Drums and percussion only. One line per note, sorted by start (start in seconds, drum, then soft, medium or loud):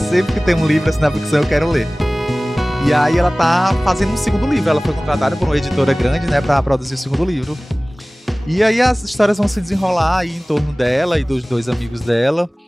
0.00 open hi-hat medium
0.00 muted conga soft
0.00 high conga medium
0.29 kick loud
0.29 snare loud
0.29 closed hi-hat medium
0.29 muted conga soft
0.58 open hi-hat medium
0.58 muted conga soft
0.58 high conga medium
0.58 low conga medium
0.73 snare soft
0.86 kick loud
0.86 closed hi-hat medium
0.86 high conga medium
1.15 open hi-hat medium
1.15 muted conga soft
1.43 kick loud
1.43 snare loud
1.43 closed hi-hat medium
1.71 open hi-hat medium
1.71 muted conga soft
1.71 high conga soft
1.71 low conga medium
2.00 kick loud
2.00 closed hi-hat medium
2.00 muted conga soft
2.00 low conga medium
2.28 open hi-hat medium
2.28 muted conga soft
2.28 high conga medium
2.57 kick loud
2.57 snare loud
2.57 closed hi-hat medium
2.86 open hi-hat medium
2.86 high conga medium
2.86 low conga medium
3.02 snare soft
3.14 kick loud
3.14 closed hi-hat medium
3.14 muted conga soft
3.14 high conga medium
3.43 open hi-hat medium
3.70 kick loud
3.70 snare loud
3.70 closed hi-hat medium
3.99 open hi-hat medium
3.99 muted conga soft
3.99 high conga medium
3.99 low conga medium
4.28 kick loud
4.28 closed hi-hat medium
4.28 muted conga soft
4.28 low conga medium
4.56 open hi-hat medium
4.56 muted conga soft
4.56 high conga medium
4.85 kick loud
4.85 snare loud
4.85 closed hi-hat medium
4.85 muted conga soft
5.14 open hi-hat medium
5.14 muted conga soft
5.14 high conga medium
5.14 low conga medium
5.42 kick loud
5.42 snare medium
5.42 closed hi-hat medium
5.42 high conga medium
5.71 snare medium
5.71 open hi-hat medium
5.71 muted conga soft
5.87 snare medium
6.00 kick loud
6.00 snare medium
6.00 closed hi-hat medium
6.00 muted conga soft
6.27 snare loud
6.27 open hi-hat medium
6.27 muted conga soft
6.27 high conga medium
6.27 low conga medium
6.44 snare medium
6.56 kick medium
6.56 closed hi-hat medium
6.56 muted conga soft
6.56 low conga medium
6.85 open hi-hat medium
6.85 high conga medium
7.13 kick loud
7.13 snare medium
7.13 closed hi-hat soft
7.43 open hi-hat medium
7.43 muted conga soft
7.43 high conga medium
7.43 low conga medium
7.59 snare soft
7.71 kick loud
7.71 closed hi-hat medium
7.71 muted conga soft
7.71 high conga medium
8.00 open hi-hat medium
8.00 muted conga soft
8.28 kick loud
8.28 snare medium
8.28 closed hi-hat medium
8.28 muted conga soft
8.56 open hi-hat medium
8.56 muted conga soft
8.56 high conga soft
8.56 low conga medium
8.85 kick medium
8.85 closed hi-hat medium
8.85 muted conga soft
8.85 low conga medium
9.14 open hi-hat medium
9.14 muted conga soft
9.14 high conga medium
9.43 kick medium
9.43 snare medium
9.43 closed hi-hat medium
9.43 muted conga soft
9.72 open hi-hat medium
9.72 muted conga soft
9.72 high conga medium
9.72 low conga medium
9.88 snare soft
10.00 kick medium
10.00 closed hi-hat soft
10.00 high conga medium
10.30 open hi-hat medium
10.30 muted conga soft
10.57 kick loud
10.57 snare medium
10.57 closed hi-hat medium
10.57 muted conga soft
10.85 open hi-hat medium
10.85 muted conga soft
10.85 high conga soft
10.85 low conga medium
11.15 kick medium
11.15 closed hi-hat medium
11.15 muted conga soft
11.15 low conga medium
11.43 open hi-hat medium
11.43 muted conga soft
11.43 high conga medium
11.72 kick loud
11.72 snare medium
11.72 closed hi-hat soft
11.72 muted conga soft
12.01 open hi-hat medium
12.01 muted conga soft
12.01 high conga medium
12.01 low conga medium